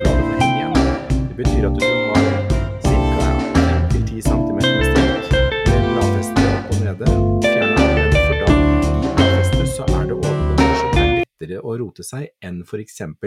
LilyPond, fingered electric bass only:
\new Staff \with { instrumentName = "Fingered electric bass" } { \clef bass \time 4/4 \key c \major \tempo 4 = 85 c,16 r16 c16 r16 c,16 r16 c16 r16 c,8 r8 g,4 | c,8 c,16 r16 e,8 a,16 r16 c16 r16 c16 c,8 r16 c,16 r16 | g,,16 r16 g,16 r16 g,,16 r16 g,16 r16 g,,8 r8 d,4 | d,8 d,16 r16 fis,8 c16 r16 d16 r16 d16 d,8 r16 d,16 r16 | }